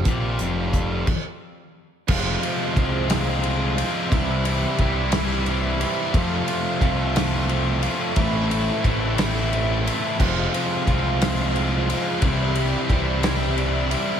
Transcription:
0.04 picked electric bass A#1, distorted electric guitar A#2, overdriven electric guitar F3 G3 C4 G4, kick, closed hi-hat
0.39 picked electric bass F1, distorted electric guitar F2, closed hi-hat
0.73 kick, closed hi-hat
1.07 kick, crash
2.08 picked electric bass F1, distorted electric guitar F2 C3 F3 G#3, string machine G#4 C5 F5 C6, kick, crash
2.12 distorted electric guitar C4 F4
2.43 distorted electric guitar F3 G#3 C4 F4, ride
2.76 picked electric bass C2, distorted electric guitar F3 G#3 C4, kick, ride
2.82 distorted electric guitar F4
3.07 overdriven electric guitar F2 C3 F3 G#3 C4 F4, snare, ride
3.13 distorted electric guitar F3 G#3 C4 F4
3.43 distorted electric guitar F3 G#3 C4, ride
3.48 distorted electric guitar F4
3.78 distorted electric guitar G#3 C4 F4, ride
3.82 distorted electric guitar F3
4.11 picked electric bass C2, distorted electric guitar C3 E3 G3 C4 E4, string machine G4 D5 E5, kick, ride
4.45 distorted electric guitar C4 E4, ride
4.49 distorted electric guitar G3
4.78 picked electric bass C2, distorted electric guitar E3 G3, kick, ride
4.82 distorted electric guitar C4 E4
5.12 overdriven electric guitar C3 E3 G3, distorted electric guitar C4 E4, snare, ride
5.18 distorted electric guitar G3
5.46 distorted electric guitar E3 G3 C4, ride
5.50 distorted electric guitar E4
5.80 distorted electric guitar G3 C4 E4, ride
6.13 distorted electric guitar F2 C3 F3 A3 C4 F4, picked electric bass F2, string machine A4 C5 F5, kick, ride
6.47 distorted electric guitar F3 A3 C4 F4, ride
6.80 picked electric bass C2, distorted electric guitar F3 A3 C4 F4, kick, ride
7.16 overdriven electric guitar F2 C3, distorted electric guitar F3 A3 C4 F4, snare, ride
7.49 distorted electric guitar F3 A3 C4 F4, ride
7.83 distorted electric guitar F3 A3 C4 F4, ride
8.16 picked electric bass A1, distorted electric guitar A2 E3 A3 C4, string machine E5 G5 C6, kick, ride
8.21 distorted electric guitar E4
8.50 distorted electric guitar A3 C4 E4, ride
8.83 picked electric bass A1, distorted electric guitar E3 A3 C4 E4, kick, ride
9.16 overdriven electric guitar A2 E3, distorted electric guitar A3 C4 E4, snare, ride
9.51 distorted electric guitar E3 A3 C4 E4, ride
9.83 distorted electric guitar C4 E4, ride
9.88 distorted electric guitar A3
10.16 picked electric bass F1, distorted electric guitar F2 C3 F3 G#3 C4 F4, kick, crash
10.21 string machine G#4 C5 F5 C6
10.51 distorted electric guitar F3 G#3 C4 F4, ride
10.85 picked electric bass C2, distorted electric guitar F3 G#3 C4 F4, kick, ride
10.93 overdriven electric guitar F4
11.20 distorted electric guitar F3 G#3 C4 F4, snare, ride
11.26 overdriven electric guitar F2 C3
11.53 distorted electric guitar F3 G#3 C4 F4, ride
11.87 distorted electric guitar F3 G#3 C4 F4, ride
12.20 picked electric bass C2, distorted electric guitar C3 E3 G3 C4, string machine G4 D5 E5, kick, ride
12.24 distorted electric guitar E4
12.55 distorted electric guitar G3 C4 E4, ride
12.88 picked electric bass C2, distorted electric guitar E3 G3 C4 E4, kick, ride
13.23 overdriven electric guitar E3, distorted electric guitar G3 C4 E4, snare, ride
13.27 overdriven electric guitar C3
13.56 distorted electric guitar E3 G3 C4 E4, ride
13.90 distorted electric guitar G3 C4 E4, ride

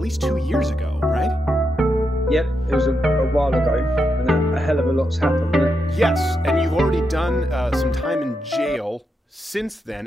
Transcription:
Already playing: analog synth bass D2
0.22 synth pluck D3 C4 F#4, soft synth lead C5
0.53 synth pluck D3 C4 F#4, soft synth lead D5
1.02 synth pluck D3 C4 F#4, soft synth lead E5
1.16 soft synth lead F#5
1.47 synth pluck D3 C4 F#4, soft synth lead E5
1.78 analog synth bass B1, synth pluck D#3 B3 A4, soft synth lead A4
2.27 soft synth lead B4
2.72 synth pluck D#3 B3 A4, soft synth lead C5
3.04 synth pluck D#3 B3 A4, soft synth lead D#5
3.52 synth pluck D#3 B3 A4, soft synth lead E5
3.66 soft synth lead D#5
3.97 synth pluck D#3 B3 A4
4.28 analog synth bass E2, synth pluck E3 D4 G4, soft synth lead A4
4.77 soft synth lead B4
5.22 synth pluck E3 D4 G4, soft synth lead C5
5.53 synth pluck E3 D4 G4, soft synth lead D5
6.02 synth pluck E3 D4 G4, soft synth lead E5
6.16 soft synth lead F#5
6.47 synth pluck E3 D4 G4, soft synth lead E5
6.79 analog synth bass C2, synth pluck D3 C4 G4, soft synth lead A4
7.28 soft synth lead B4
7.72 synth pluck D3 C4 G4, soft synth lead C5
8.03 soft synth lead D5
8.52 soft synth lead E5
8.66 soft synth lead D5

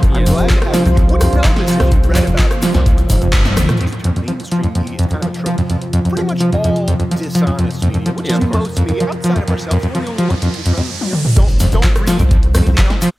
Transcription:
Already playing: analog synth pad C3 F3 F4 C5
0.03 sub bass F1, acid bass F2, kick, closed hi-hat, shaker
0.15 closed hi-hat
0.26 acid bass F2, snare, open hi-hat, shaker
0.38 sub bass F1, acid bass F2, closed hi-hat, shaker
0.50 acid bass F3, kick, clap, closed hi-hat, shaker
0.62 cross-stick, closed hi-hat
0.74 acid bass F3, snare, open hi-hat, shaker
0.85 sub bass C2, acid bass F2, closed hi-hat, shaker
0.97 acid bass F2, kick, closed hi-hat, shaker
1.09 closed hi-hat
1.21 acid bass F2, cross-stick, open hi-hat, shaker
1.33 sub bass C2, acid bass F2, closed hi-hat, shaker
1.44 sub bass F1, acid bass F3, kick, snare, clap, closed hi-hat, shaker
1.56 snare, closed hi-hat
1.68 acid bass F3, open hi-hat, shaker
1.80 sub bass C2, acid bass F2, cross-stick, snare, closed hi-hat, shaker
1.91 acid bass F2, kick, closed hi-hat, shaker
2.03 closed hi-hat, shaker
2.15 acid bass F2, snare, clap, open hi-hat, shaker
2.27 sub bass F1, acid bass F2, closed hi-hat, shaker
2.38 acid bass F3, kick, clap, closed hi-hat, shaker
2.51 cross-stick, closed hi-hat, shaker
2.62 acid bass F3, snare, open hi-hat, shaker
2.74 sub bass C2, acid bass F2, snare, closed hi-hat, shaker
2.86 acid bass F2, kick, closed hi-hat, shaker
2.98 closed hi-hat, shaker
3.10 sub bass F1, acid bass G#2, kick, open hi-hat, shaker
3.22 acid bass F2, closed hi-hat, shaker
3.33 acid bass G2, kick, snare, clap, closed hi-hat, shaker
3.45 snare, closed hi-hat, high tom, shaker
3.57 sub bass G#1, acid bass D#2, cross-stick, open hi-hat, mid tom, shaker
3.69 acid bass F3, cross-stick, snare, closed hi-hat, mid tom, shaker
3.81 acid bass F2, analog synth pad C3 F3 F4 C5, closed hi-hat
3.93 closed hi-hat
4.04 acid bass F2, closed hi-hat
4.16 acid bass F2, closed hi-hat
4.28 acid bass F3, closed hi-hat
4.40 closed hi-hat
4.52 acid bass F3, closed hi-hat
4.63 acid bass F2, closed hi-hat
4.75 acid bass F2, closed hi-hat
4.87 closed hi-hat
4.99 acid bass F2, closed hi-hat
5.11 acid bass F2, closed hi-hat
5.22 acid bass F3, closed hi-hat
5.34 closed hi-hat
5.46 acid bass F3, closed hi-hat
5.58 acid bass F2, closed hi-hat
5.70 acid bass F2, closed hi-hat
5.82 closed hi-hat
5.93 acid bass F2, closed hi-hat
6.05 acid bass F2, closed hi-hat
6.17 acid bass F3, closed hi-hat
6.29 closed hi-hat
6.40 acid bass F3, closed hi-hat
6.52 acid bass F2, closed hi-hat
6.64 acid bass F2, closed hi-hat
6.76 closed hi-hat
6.88 acid bass F2, closed hi-hat
7.00 acid bass F2, closed hi-hat
7.11 acid bass F3, closed hi-hat
7.23 closed hi-hat
7.35 acid bass F3, closed hi-hat
7.47 acid bass F2, closed hi-hat
7.58 acid bass F2, analog synth pad A#4, closed hi-hat, riser
7.71 closed hi-hat
7.82 acid bass F2, closed hi-hat
7.94 acid bass F2, closed hi-hat
8.06 acid bass F3, closed hi-hat
8.18 closed hi-hat
8.29 acid bass F3, closed hi-hat
8.41 acid bass F2, closed hi-hat
8.53 acid bass F2, closed hi-hat
8.65 closed hi-hat
8.77 acid bass F2, closed hi-hat
8.89 acid bass F2, closed hi-hat
9.00 acid bass F3, closed hi-hat
9.12 closed hi-hat
9.24 acid bass F3, closed hi-hat
9.36 acid bass F2, closed hi-hat
9.48 acid bass F2, closed hi-hat
9.59 closed hi-hat
9.71 acid bass F2, closed hi-hat
9.83 acid bass F2, closed hi-hat
9.95 acid bass F3, closed hi-hat
10.07 closed hi-hat
10.18 acid bass F3, closed hi-hat
10.30 acid bass F2, closed hi-hat
10.42 acid bass F2, closed hi-hat
10.54 closed hi-hat
10.66 acid bass F2, closed hi-hat
10.77 acid bass F2, closed hi-hat
11.01 high tom
11.13 mid tom
11.25 mid tom
11.36 sub bass F1, acid bass F2, analog synth pad C3 F3 F4 C5, kick, closed hi-hat, crash, impact, shaker
11.48 closed hi-hat, shaker
11.60 acid bass F2, snare, open hi-hat, shaker
11.72 sub bass F1, acid bass F2, closed hi-hat, shaker
11.83 acid bass F3, kick, clap, closed hi-hat, shaker
11.95 cross-stick, closed hi-hat, shaker
12.07 acid bass F3, snare, open hi-hat, shaker
12.19 sub bass C2, acid bass F2, closed hi-hat, shaker
12.31 acid bass F2, kick, closed hi-hat, shaker
12.43 closed hi-hat
12.55 acid bass F2, cross-stick, open hi-hat, shaker
12.66 sub bass C2, acid bass F2, closed hi-hat, shaker
12.78 sub bass F1, acid bass F3, kick, snare, clap, closed hi-hat, shaker
12.90 snare, closed hi-hat
13.01 acid bass F3, open hi-hat, shaker

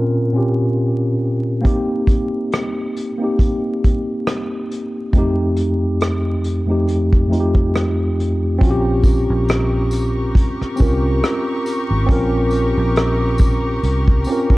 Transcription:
Already playing: tine electric piano A#2 C4 C#4 F4 A#4
0.32 tine electric piano A#2 C4 C#4 F4
0.37 tine electric piano G4
1.61 tine electric piano A#3 C4 D#4, kick
1.66 tine electric piano G4, closed hi-hat
2.07 kick, closed hi-hat
2.52 cross-stick, closed hi-hat
2.97 closed hi-hat
3.18 tine electric piano A#3 C4 D#4
3.24 tine electric piano G4
3.39 kick, closed hi-hat
3.84 kick, closed hi-hat
4.27 cross-stick, closed hi-hat
4.71 closed hi-hat
5.13 tine electric piano F2 A3 C4, kick, closed hi-hat
5.17 tine electric piano D#4 G4
5.56 closed hi-hat
6.01 cross-stick, closed hi-hat
6.44 closed hi-hat
6.66 tine electric piano F2 A3 C4 D#4
6.71 tine electric piano G4
6.88 closed hi-hat
7.13 kick
7.28 tine electric piano F2 A3 C4
7.32 tine electric piano D#4 F4, closed hi-hat
7.40 tine electric piano G4
7.55 kick
7.75 cross-stick, closed hi-hat
8.20 closed hi-hat
8.58 fingered electric bass A#1, tine electric piano C4 C#4 F4, string section G4 A#4 A#5 C#6, kick
8.63 tine electric piano F#4, closed hi-hat
8.71 tine electric piano G4
9.04 kick, closed hi-hat, tambourine
9.30 fingered electric bass A#1
9.48 cross-stick, closed hi-hat
9.91 closed hi-hat, tambourine
10.35 kick, closed hi-hat
10.61 muted fingered electric bass stroke, cross-stick
10.76 tine electric piano C4 C#4 F4, tambourine
10.80 fingered electric bass C2, tine electric piano A#4, kick, closed hi-hat
11.24 cross-stick, closed hi-hat
11.66 closed hi-hat, tambourine
11.91 fingered electric bass G#1
12.06 fingered electric bass A#1, tine electric piano C4 C#4 F4, kick, closed hi-hat
12.12 tine electric piano A#4
12.51 closed hi-hat, tambourine
12.77 fingered electric bass A#1
12.96 cross-stick, closed hi-hat
13.38 kick, closed hi-hat, tambourine
13.83 fingered electric bass C2, closed hi-hat
14.08 kick
14.24 tine electric piano C4, closed hi-hat, tambourine
14.29 tine electric piano C#4 F4 A#4
14.50 kick

